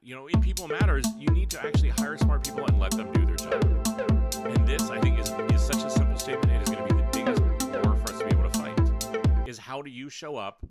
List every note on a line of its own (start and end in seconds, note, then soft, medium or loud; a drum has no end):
0.34 0.38 A3 medium
0.34 9.46 A3 medium
0.34 kick loud
0.39 9.46 G4 medium
0.57 open hi-hat medium
0.62 9.46 C5 medium
0.70 0.72 A4 medium
0.70 8.24 E5 medium
0.81 kick loud
1.04 1.08 A3 medium
1.04 open hi-hat medium
1.27 1.32 E4 medium
1.27 kick loud
1.51 open hi-hat medium
1.64 1.66 A4 medium
1.74 kick loud
1.98 2.02 A3 medium
1.98 open hi-hat medium
2.21 2.25 A3 medium
2.21 kick loud
2.45 open hi-hat medium
2.58 2.60 A4 medium
2.68 kick loud
2.92 2.96 A3 medium
2.92 open hi-hat medium
3.15 3.19 E4 medium
3.15 kick loud
3.38 open hi-hat medium
3.52 3.54 A4 medium
3.52 high tom medium
3.62 kick loud
3.85 3.89 A3 medium
3.85 open hi-hat medium
3.99 high tom medium
4.09 4.13 A3 medium
4.09 kick loud
4.32 open hi-hat loud
4.45 4.47 A4 medium
4.56 kick loud
4.79 4.83 A3 medium
4.79 open hi-hat medium
5.02 5.07 E4 medium
5.02 kick loud
5.26 open hi-hat medium
5.39 5.41 A4 medium
5.49 kick loud
5.73 5.77 A3 medium
5.73 open hi-hat medium
5.96 6.00 A3 medium
5.96 kick loud
6.20 open hi-hat medium
6.33 6.35 A4 medium
6.43 kick loud
6.66 6.71 A3 medium
6.66 open hi-hat medium
6.90 6.94 E4 medium
6.90 kick loud
7.13 7.19 C4 medium
7.13 open hi-hat medium
7.27 7.30 B3 medium
7.27 high tom medium
7.37 kick loud
7.60 7.64 C4 medium
7.60 open hi-hat medium
7.73 high tom medium
7.84 7.88 A3 medium
7.84 kick loud
8.07 open hi-hat medium
8.20 8.22 A4 medium
8.20 9.46 G5 medium
8.31 kick loud
8.54 8.58 A3 medium
8.54 open hi-hat medium
8.77 8.82 E4 medium
8.77 kick loud
9.01 open hi-hat medium
9.14 9.16 A4 medium
9.24 kick loud